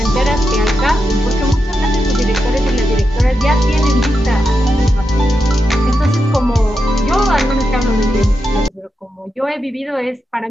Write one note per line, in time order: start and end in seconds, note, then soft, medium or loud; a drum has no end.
0.00 3.17 E3 medium
0.00 3.17 D4 medium
0.00 3.17 F#4 medium
0.00 3.17 G4 medium
0.00 3.17 A4 medium
0.00 impact medium
0.05 0.35 E1 loud
0.05 0.34 G3 medium
0.05 0.34 D4 medium
0.05 0.34 E4 medium
0.05 0.34 F#4 medium
0.05 0.34 A4 loud
0.05 0.34 A5 loud
0.05 0.14 D6 medium
0.05 closed hi-hat medium
0.16 0.31 B5 medium
0.26 closed hi-hat medium
0.37 0.66 E1 medium
0.37 0.66 G3 medium
0.37 0.66 D4 medium
0.37 0.66 E4 medium
0.37 0.66 F#4 medium
0.37 0.66 A4 loud
0.37 0.66 A5 loud
0.37 closed hi-hat soft
0.42 closed hi-hat medium
0.47 0.63 D6 medium
0.47 closed hi-hat medium
0.51 closed hi-hat medium
0.54 closed hi-hat medium
0.68 0.87 E1 loud
0.68 0.87 G3 medium
0.68 0.87 D4 medium
0.68 0.87 E4 medium
0.68 0.87 F#4 medium
0.68 0.87 A4 medium
0.68 0.87 A5 medium
0.68 clap loud
0.68 closed hi-hat medium
0.79 0.94 B5 medium
0.79 high woodblock medium
0.89 1.08 E1 loud
0.89 1.08 G3 medium
0.89 1.08 D4 medium
0.89 1.08 E4 medium
0.89 1.08 F#4 medium
0.89 1.08 A4 medium
0.89 1.08 A5 medium
0.89 closed hi-hat medium
1.10 1.40 E1 loud
1.10 1.39 G3 medium
1.10 1.39 D4 medium
1.10 1.39 E4 medium
1.10 1.39 F#4 medium
1.10 1.39 A4 loud
1.10 1.39 A5 loud
1.10 closed hi-hat medium
1.31 closed hi-hat medium
1.42 1.50 E1 loud
1.42 1.51 G3 loud
1.42 1.51 D4 medium
1.42 1.51 E4 medium
1.42 1.51 F#4 loud
1.42 1.51 A4 loud
1.42 1.51 A5 loud
1.52 1.71 E1 loud
1.52 1.71 G3 medium
1.52 1.71 D4 medium
1.52 1.71 E4 medium
1.52 1.71 F#4 medium
1.52 1.71 A4 loud
1.52 1.71 A5 loud
1.52 kick loud
1.52 closed hi-hat medium
1.73 2.03 E1 loud
1.73 2.02 G3 medium
1.73 2.02 D4 medium
1.73 2.02 E4 medium
1.73 2.02 F#4 medium
1.73 2.02 A4 loud
1.73 2.02 A5 loud
1.73 1.82 A5 loud
1.73 closed hi-hat medium
1.84 2.42 A5 medium
1.94 closed hi-hat medium
2.05 2.34 E1 loud
2.05 2.34 G3 medium
2.05 2.34 D4 medium
2.05 2.34 E4 medium
2.05 2.34 F#4 medium
2.05 2.34 A4 loud
2.05 2.34 A5 loud
2.05 closed hi-hat soft
2.10 closed hi-hat medium
2.15 closed hi-hat medium
2.15 high woodblock medium
2.19 closed hi-hat medium
2.22 closed hi-hat medium
2.36 2.55 E1 loud
2.36 2.55 G3 medium
2.36 2.55 D4 medium
2.36 2.55 E4 medium
2.36 2.55 F#4 medium
2.36 2.55 A4 medium
2.36 2.55 A5 medium
2.36 clap loud
2.36 closed hi-hat medium
2.57 2.76 E1 loud
2.57 2.76 G3 medium
2.57 2.76 D4 medium
2.57 2.76 E4 medium
2.57 2.76 F#4 medium
2.57 2.76 A4 medium
2.57 2.76 A5 medium
2.57 closed hi-hat medium
2.68 clap soft
2.78 3.08 E1 loud
2.78 3.07 G3 medium
2.78 3.07 D4 medium
2.78 3.07 E4 medium
2.78 3.07 F#4 medium
2.78 3.07 A4 loud
2.78 3.07 A5 medium
2.78 closed hi-hat medium
2.99 kick medium
2.99 closed hi-hat medium
3.10 3.21 E1 loud
3.10 3.18 G3 loud
3.10 3.18 D4 medium
3.10 3.18 E4 loud
3.10 3.18 F#4 loud
3.10 3.18 A4 loud
3.10 3.18 A5 loud
3.20 3.39 A1 loud
3.20 6.31 A3 medium
3.20 3.38 A3 loud
3.20 6.31 C4 medium
3.20 3.38 C4 medium
3.20 3.38 D4 medium
3.20 6.31 G4 medium
3.20 3.38 G4 medium
3.20 3.38 B4 loud
3.20 3.38 B5 loud
3.20 kick loud
3.20 closed hi-hat medium
3.41 3.71 A1 loud
3.41 3.70 A3 medium
3.41 3.70 C4 medium
3.41 3.70 D4 medium
3.41 3.70 G4 medium
3.41 3.70 B4 loud
3.41 3.70 B5 loud
3.41 3.50 D6 loud
3.41 closed hi-hat medium
3.52 3.67 B5 medium
3.62 closed hi-hat medium
3.73 4.02 A1 loud
3.73 4.01 A3 medium
3.73 4.01 C4 medium
3.73 4.01 D4 medium
3.73 4.01 G4 medium
3.73 4.01 B4 medium
3.73 4.01 B5 loud
3.73 closed hi-hat soft
3.78 closed hi-hat medium
3.83 3.99 D6 loud
3.83 closed hi-hat medium
3.86 closed hi-hat medium
3.90 closed hi-hat medium
4.04 4.23 A1 loud
4.04 4.22 A3 medium
4.04 4.22 C4 medium
4.04 4.22 D4 medium
4.04 4.22 G4 medium
4.04 4.22 A4 medium
4.04 4.22 A5 medium
4.04 clap loud
4.04 closed hi-hat medium
4.15 high woodblock medium
4.25 4.44 A1 loud
4.25 4.43 A3 medium
4.25 4.43 C4 medium
4.25 4.43 D4 medium
4.25 4.43 G4 medium
4.25 4.43 B4 medium
4.25 4.43 B5 medium
4.25 closed hi-hat medium
4.46 4.75 A1 loud
4.46 4.75 A3 medium
4.46 4.75 C4 medium
4.46 4.75 D4 medium
4.46 4.75 G4 medium
4.46 4.75 A4 loud
4.46 4.75 A5 medium
4.46 4.65 B5 medium
4.46 closed hi-hat medium
4.67 4.82 G5 medium
4.67 closed hi-hat medium
4.78 4.86 A1 loud
4.78 4.86 A3 loud
4.78 4.86 C4 loud
4.78 4.86 D4 loud
4.78 4.86 G4 medium
4.78 4.86 B4 loud
4.78 4.86 B5 loud
4.88 5.07 A1 loud
4.88 5.06 A3 medium
4.88 5.06 C4 medium
4.88 5.06 D4 medium
4.88 5.06 G4 medium
4.88 5.06 B4 loud
4.88 5.06 B5 loud
4.88 kick loud
4.88 closed hi-hat medium
5.09 5.38 A1 loud
5.09 5.38 A3 loud
5.09 5.38 C4 medium
5.09 5.38 D4 medium
5.09 5.38 G4 medium
5.09 5.38 B4 loud
5.09 5.38 B5 loud
5.09 closed hi-hat medium
5.19 5.35 A5 medium
5.30 closed hi-hat medium
5.40 5.70 A1 loud
5.40 5.69 A3 medium
5.40 5.69 C4 medium
5.40 5.69 D4 medium
5.40 5.69 G4 medium
5.40 5.69 B4 medium
5.40 5.69 B5 loud
5.40 closed hi-hat soft
5.46 closed hi-hat medium
5.51 closed hi-hat soft
5.51 high woodblock medium
5.54 closed hi-hat medium
5.58 closed hi-hat medium
5.72 6.05 A1 loud
5.72 5.90 A3 medium
5.72 5.90 C4 medium
5.72 5.90 D4 medium
5.72 5.90 G4 medium
5.72 5.90 A4 medium
5.72 5.90 A5 medium
5.72 5.79 D6 medium
5.72 clap loud
5.72 closed hi-hat medium
5.82 5.89 D6 medium
5.93 6.08 D6 loud
5.93 closed hi-hat medium
6.03 6.36 A2 loud
6.03 6.32 A3 medium
6.03 6.32 C4 medium
6.03 6.32 D4 medium
6.03 6.32 G4 medium
6.03 6.32 D5 medium
6.03 6.32 D6 medium
6.03 clap soft
6.14 closed hi-hat medium
6.35 6.54 D1 loud
6.35 8.68 D3 medium
6.35 6.53 A3 medium
6.35 8.68 C4 medium
6.35 6.53 C4 medium
6.35 8.68 G4 medium
6.35 6.53 E5 medium
6.35 6.75 D6 medium
6.35 6.53 E6 medium
6.35 kick medium
6.35 closed hi-hat medium
6.56 6.75 D1 loud
6.56 6.74 A3 medium
6.56 6.74 C4 medium
6.56 6.74 D4 medium
6.56 6.74 G4 medium
6.56 6.74 C5 loud
6.56 6.74 C6 loud
6.56 kick loud
6.56 closed hi-hat medium
6.56 crash medium
6.77 7.06 D1 loud
6.77 7.06 A3 medium
6.77 7.06 C4 medium
6.77 7.06 D4 medium
6.77 7.06 G4 medium
6.77 7.06 C5 loud
6.77 7.06 C6 loud
6.77 6.85 D6 loud
6.77 closed hi-hat medium
6.87 7.03 B5 medium
6.98 closed hi-hat medium
7.08 7.37 D1 loud
7.08 7.37 A3 medium
7.08 7.37 C4 medium
7.08 7.37 D4 medium
7.08 7.37 G4 medium
7.08 7.37 C5 loud
7.08 7.37 C6 loud
7.08 closed hi-hat soft
7.13 closed hi-hat medium
7.19 7.34 D6 loud
7.19 closed hi-hat soft
7.22 closed hi-hat medium
7.25 closed hi-hat medium
7.39 7.58 D1 loud
7.39 7.58 A3 medium
7.39 7.58 C4 medium
7.39 7.58 D4 medium
7.39 7.58 G4 medium
7.39 7.58 B4 medium
7.39 7.58 B5 loud
7.39 clap loud
7.39 closed hi-hat medium
7.50 7.66 B5 loud
7.50 high woodblock medium
7.60 7.79 D1 loud
7.60 7.79 A3 medium
7.60 7.79 C4 medium
7.60 7.79 D4 medium
7.60 7.79 G4 medium
7.60 7.79 C5 medium
7.60 7.79 C6 medium
7.60 closed hi-hat medium
7.81 8.11 D1 loud
7.81 8.11 A3 medium
7.81 8.11 C4 medium
7.81 8.11 D4 medium
7.81 8.11 G4 medium
7.81 8.11 B4 loud
7.81 8.11 B5 loud
7.81 closed hi-hat medium
8.02 closed hi-hat medium
8.13 8.21 D1 loud
8.13 8.22 A3 loud
8.13 8.22 C4 medium
8.13 8.22 D4 loud
8.13 8.22 G4 medium
8.13 8.22 C5 loud
8.13 8.22 C6 loud
8.23 8.42 D1 loud
8.23 8.42 A3 medium
8.23 8.42 C4 medium
8.23 8.42 D4 medium
8.23 8.42 G4 medium
8.23 8.42 C5 loud
8.23 8.42 C6 loud
8.23 kick loud
8.23 closed hi-hat medium
8.23 crash medium
8.44 8.68 D1 loud
8.44 8.68 A3 medium
8.44 8.68 C4 medium
8.44 8.68 D4 medium
8.44 8.68 G4 medium
8.44 8.68 C5 loud
8.44 8.53 A5 medium
8.44 8.68 C6 loud
8.44 closed hi-hat medium
8.55 8.68 A5 medium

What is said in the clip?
enteras que hay casting, porque muchas veces los directores y las directoras ya tienen vista a las personas. Entonces, como yo al menos te hablo desde, desde, como yo he vivido, es para